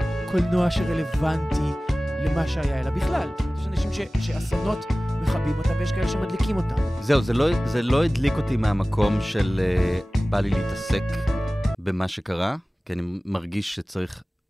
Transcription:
Already playing: C#5
0.00 A1 A2 A3 C#4 G#4 A4 C#5, kick, open hi-hat
0.21 A2 E3
0.38 A1 A2 E5, kick, cross-stick, closed hi-hat
0.57 A2 E3, closed hi-hat
0.76 A1 A2 A3 C#4 G#4 A4 C#5, kick, open hi-hat
0.96 A2 E3
1.14 D2 D3 A4, kick, closed hi-hat
1.34 D2 A2, closed hi-hat
1.51 D2 D3 C#4 D4 F#4 C#5, kick, cross-stick, closed hi-hat
1.71 closed hi-hat
1.89 D2 D3 C#5, kick, cross-stick, closed hi-hat
2.07 D2 A2, closed hi-hat
2.26 C#2 C#3 C#4 D4 F#4 C#5, kick, open hi-hat
2.45 D2 A2 B4, closed hi-hat
2.63 C#2 C#3, kick, closed hi-hat
2.67 A4
2.83 D2 A2, closed hi-hat
3.01 D2 D3 C#4 D4 F#4 C#5, kick, open hi-hat
3.21 D2 A2, closed hi-hat
3.39 D2 D3, kick, cross-stick, closed hi-hat
3.58 D2 A2, closed hi-hat
3.76 E1 E2 C#4 D4 F#4 C#5, kick, open hi-hat
3.97 D2 A2
4.15 A1 A2, kick, crash
4.34 A2 E3, closed hi-hat
4.52 A1 A2 A3 C#4 E4 A4 C#5, kick, open hi-hat
4.71 A2 E3, closed hi-hat
4.90 A1 A2, kick, cross-stick, closed hi-hat
5.09 A2 E3, closed hi-hat
5.27 G#1 G#2 A3 C#4 E4 A4 B4 C#5, kick, closed hi-hat
5.48 closed hi-hat
5.64 G#1 G#2 C#5, kick, closed hi-hat
5.84 A2 E3, closed hi-hat
6.02 A1 A2 A3 C#4 E4 A4 C#5, kick, closed hi-hat
6.22 A2 E3
6.39 A1 A2 A4, kick, cross-stick, closed hi-hat
6.59 A2 E3, closed hi-hat
6.77 E1 E2 A3 C#4 E4 A4 C#5, kick, open hi-hat
6.98 closed hi-hat
7.15 A1 A2, kick, closed hi-hat
7.34 A2 E3, closed hi-hat
7.52 A1 A2 A3 C#4 E4 A4 C#5, kick, cross-stick, closed hi-hat
7.72 A2 E3, closed hi-hat
7.90 A1 A2, kick, cross-stick, closed hi-hat
8.08 A2 E3, closed hi-hat
8.27 G#1 G#2 A3 C#4 E4 A4 C#5, kick, closed hi-hat
8.48 closed hi-hat
8.64 G#1 G#2, kick, closed hi-hat
8.84 A2 E3, closed hi-hat
9.02 A1 A2 A3 C#4 E4 A4 C#5, kick, open hi-hat
9.22 A2 E3
9.39 A1 A2, kick, cross-stick, closed hi-hat
9.59 A2 E3, closed hi-hat
9.77 E1 E2 A3 C#4 E4 A4 C#5, kick, open hi-hat
9.98 closed hi-hat
10.14 A1 A2, kick, closed hi-hat
10.35 A2 E3, closed hi-hat
10.52 A1 A2 A3 C#4 E4 A4 C#5, kick, cross-stick, open hi-hat
10.72 A2 E3, closed hi-hat
10.90 A1 A2, kick, cross-stick, closed hi-hat
11.09 A2 E3, closed hi-hat
11.27 G#1 G#2 A3 C#4 E4 A4 C#5 D5, kick, closed hi-hat
11.48 closed hi-hat
11.64 G#1 G#2 E5, kick, closed hi-hat

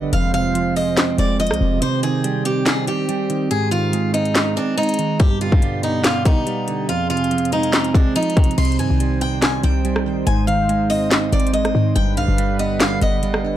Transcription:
Already playing: G1 D3 G3 B3 B4
0.13 F1 F2 G#3 F4 C5 F5, closed hi-hat
0.34 C3 F5, closed hi-hat
0.55 F3, closed hi-hat
0.76 G#3 D#5, open hi-hat
0.97 F2 C4, snare, clap, closed hi-hat
1.18 F1 G#3 D5, closed hi-hat
1.39 F3 D#5, closed hi-hat
1.47 closed hi-hat
1.51 C2, cross-stick, closed hi-hat
1.61 F1 C3
1.82 C3 D#3 C4 C5 G5, closed hi-hat
2.03 D#3 G#4, closed hi-hat
2.24 G3, closed hi-hat
2.45 C4 G4, closed hi-hat
2.66 D#4 G#4, snare, clap, closed hi-hat
2.87 C4 G4, closed hi-hat
3.09 G3, closed hi-hat
3.30 D#3, closed hi-hat
3.51 G#2 G#4, closed hi-hat
3.71 D#3 F4, closed hi-hat
3.93 G#3, closed hi-hat
4.14 C4 D#4, closed hi-hat
4.25 closed hi-hat
4.35 D#4, snare, clap, closed hi-hat
4.56 C4 D4
4.78 G#3 D#4, closed hi-hat
4.83 closed hi-hat
4.89 closed hi-hat
4.94 closed hi-hat
4.99 D#3, closed hi-hat
5.20 G2 B2 B3 G4, kick, closed hi-hat
5.41 D3 F4, closed hi-hat
5.52 kick
5.62 G3, closed hi-hat
5.83 B3 D#4, closed hi-hat
6.04 F4 D5, snare, clap, closed hi-hat
6.25 B3 D#4, kick, closed hi-hat
6.47 G3, closed hi-hat
6.68 D3, closed hi-hat
6.89 F2 F3 C4 F4 G#4, closed hi-hat
7.10 C3 F4, closed hi-hat
7.17 closed hi-hat
7.24 closed hi-hat
7.31 F3, closed hi-hat
7.38 closed hi-hat
7.45 closed hi-hat
7.52 G#3 D#4, closed hi-hat
7.63 closed hi-hat
7.73 C4, snare, clap, closed hi-hat
7.84 closed hi-hat
7.94 G#3 D4, kick
8.16 F3 D#4, closed hi-hat
8.23 closed hi-hat
8.30 closed hi-hat
8.37 C3, kick, closed hi-hat
8.44 closed hi-hat
8.51 closed hi-hat
8.58 C2 C3 G3 D#4 C5 C6, closed hi-hat, crash
8.65 closed hi-hat
8.72 closed hi-hat
8.79 G2 D#3 G#5, closed hi-hat
8.90 C2
9.00 G3, closed hi-hat
9.21 C4 G5, closed hi-hat
9.42 D#4 G#5, snare, clap, closed hi-hat
9.63 C2 C4 G5, closed hi-hat
9.85 G3, closed hi-hat
9.96 cross-stick
10.06 D#3
10.27 G#1 G#2 G#3 G#5, closed hi-hat
10.47 D#3 F5, closed hi-hat
10.69 G#3, closed hi-hat
10.90 C4 D#5, open hi-hat
11.11 D#4, snare, clap, closed hi-hat
11.32 G#1 C4 D5, closed hi-hat
11.40 closed hi-hat
11.47 closed hi-hat
11.53 G#3 D#5, closed hi-hat
11.65 cross-stick, closed hi-hat
11.75 G#2 D#3
11.96 G1 G2 D3 G3 B4 G5, closed hi-hat
12.17 B1 D3 F5, closed hi-hat
12.28 G1
12.38 G3, closed hi-hat
12.59 B3 D#5, closed hi-hat
12.80 F5, snare, clap, closed hi-hat
13.01 G1 B3 D#5, closed hi-hat
13.23 G3, closed hi-hat
13.34 cross-stick
13.44 D3

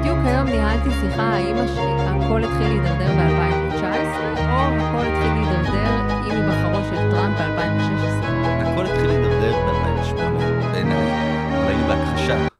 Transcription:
Already playing: C#2 C#3 E3 G#3 E4 G#4 E5
0.03 C#5 E5 G#5
0.24 B3 B4 C#5 E5 G#5
0.46 C#2 C#3 F3 A#3 C#4 A#4 C#5 F5
0.67 G#4 C#5 F5
0.89 A#4 C#5 F5
1.11 C#2 C#3 F4 C#5 F5
1.33 C#5 F5
1.54 C#5 F5
1.76 C#2 C#3 A#4 C#5 F5 A#5
1.98 C#5 F5
2.10 G4 G5
2.19 F4 C#5 F5
2.42 C#2 C#3 G#4 C#5 F5
2.63 A#4 C#5 F5
2.85 C#5 F5
3.06 D#2 D#3 G4 A#4 D#5 G5
3.28 A#4 D#5 G5
3.50 A#4 B4 D#5 G5
3.70 D#2 D#3 D#4 A#4 D#5 G5
3.93 G4 A#4 D#5 G5
4.13 A#4 B4 D#5 G5
4.36 D#2 D#3 D#4 A#4 D#5 G5
4.56 G4 A#4 D#5 G5
4.79 G#4 A#4 D#5 G5
4.98 D#2 D#3 G4 D#5 G5
5.02 A#4 G5
5.21 A#4 B4 D#5 G5
5.43 A#4 D#5 G5
5.47 C#5
5.64 G#1 G#2 B3 B4 D#5 G#5
5.68 D#3 G#3 D#5
5.85 B4 D#5 G#5
6.09 B4 D#5 G#5
6.29 G#1 G#2 D#4 B4 D#5 G#5
6.51 A#4 B4 D#5 G#5
6.73 B4 D#5 G#5
6.94 G#1 G#2 G#4 B4 D#5 G#5
7.15 B4 D#5 G#5
7.27 E4 E5
7.36 D#4 B4 D#5 G#5
7.58 G#1 G#2 B4 D#5 G#5
7.79 B4 D#5 G#5
8.01 B4 D#5 G#5
8.22 E1 E2 E3 E4 B4 C#5 E5 G#5
8.44 B4 E5 G#5
8.65 B4 E5 G#5
8.86 E1 E2 G#4 B4 E5 G#5
9.07 B4 E5 G#5
9.11 D#5
9.30 B4 C#5 E5 G#5
9.51 E1 E2 B4 E5 G#5 B5
9.72 B4 E5 G#5
9.86 A#4 A#5
9.94 G#4 B4 E5 G#5
10.17 E1 E2 B4 E5 G#5
10.39 A#4 B4 E5 G#5
10.60 G#3 G#4 B4 E5 G#5
10.81 D#2 D#3 A#3 A#4 C#5 D#5 G5
10.86 D#3 C#4 G4
11.48 C#4 A#4 C#5 D#5 G5
11.72 B4
11.92 C#5
12.12 G4 A#4 C#5 D#5 G5
12.38 B4

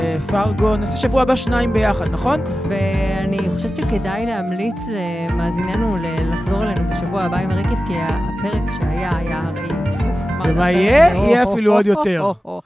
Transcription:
Already playing: G3 D4 A#4 F5
0.00 G1, shaker
0.15 high conga, shaker
0.29 C2 G3 A#3 D4 A#4 G5, cross-stick, high conga, low conga, shaker
0.45 mid tom, shaker
0.58 F1 F3 A3 C4 A4 F5, kick, shaker
0.74 shaker
0.87 high conga, shaker
1.03 G1 F3 A3 C4 A4, kick, cross-stick, shaker
1.17 C5, low conga, shaker
1.33 high conga, shaker
1.46 F1 F3 A3 C4 A4 C5, kick, cross-stick, low conga, shaker
1.62 shaker
1.76 F1, kick, low conga, shaker
1.91 shaker
2.05 F3 A3 C4 A4 C5, kick, cross-stick, high conga, shaker
2.21 G1, high conga, shaker
2.35 F1, shaker
2.50 high conga, shaker
2.64 A1 F3 A3 C4 A4 D5, high conga, low conga, shaker
2.80 mid tom, shaker
2.93 D2 F3 A3 D4 A4, kick, shaker
3.09 shaker
3.23 high conga, shaker
3.38 F2 F3 A3 D4 A4, cross-stick, shaker
3.52 low conga, shaker
3.68 high conga, shaker
3.82 D2 F3 A3 D4 A4 F5, kick, cross-stick, open hi-hat, low conga, shaker
3.97 shaker
4.71 A5
5.29 A#1 F3 A#3 D4 A#4 A#5, kick, shaker
5.45 shaker
5.58 C5 A#5, high conga, shaker
5.73 C2 F3 A#3 D4 A#4 D5, kick, cross-stick, shaker
5.88 low conga, shaker
6.03 A#4, high conga, shaker
6.17 A#1 F3 A#3 D4 A#4, kick, cross-stick, low conga, shaker
6.33 D5, shaker
6.46 A#1 F5, kick, low conga, shaker
6.62 C5, shaker
6.76 F3 A#3 D4 A#4 F5, kick, cross-stick, high conga, shaker
6.91 C2 D5, high conga, shaker
7.05 A#1 G5, shaker
7.21 C5, high conga, shaker
7.35 D2 F3 A#3 D4 A#4, high conga, low conga, shaker
7.50 A#4, mid tom, shaker
7.64 G1 G3 A#3 D4 A#4 A#5, kick, shaker
7.80 shaker
7.93 C5 A#5, high conga, shaker
8.09 A#1 G3 A#3 D4 A#4 D5, kick, cross-stick, shaker
8.23 low conga, shaker
8.38 A#4, high conga, shaker
8.52 G1 G3 A#3 D4 A#4, kick, cross-stick, low conga, shaker
8.68 D5, shaker
8.82 G1 G5, kick, low conga, shaker
8.97 C5, shaker
9.11 G3 A#3 D4 A#4 C5, kick, cross-stick, high conga, shaker
9.27 A#1 D5, high conga, shaker
9.41 G1 C5, shaker
9.56 C5, high conga, shaker
9.70 C2 G3 A#3 D4 A#4 D5, cross-stick, high conga, low conga, shaker
9.85 A#4, mid tom, shaker
9.94 G5
9.99 F1 F3 A3 C4 A4 F5, kick, shaker
10.15 shaker
10.29 C5, high conga, shaker
10.44 G1 F3 A3 C4 A4 D5, kick, cross-stick, shaker
10.58 F5, low conga, shaker
10.74 C5, high conga, shaker
10.87 F1 F3 A3 C4 A4, kick, cross-stick, low conga, shaker
11.03 D5, shaker
11.17 F1 D5, kick, low conga, shaker

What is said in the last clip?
uh, פרגו נעשה שבוע הבא שניים ביחד, נכון? ואני חושבת שכדאי להמליץ למאזיננו לחזור אלינו בשבוע הבא עם הריקף, כי הפרק שהיה היה הרי... פוף, מה ומה יהיה? יהיה אפילו עוד יותר.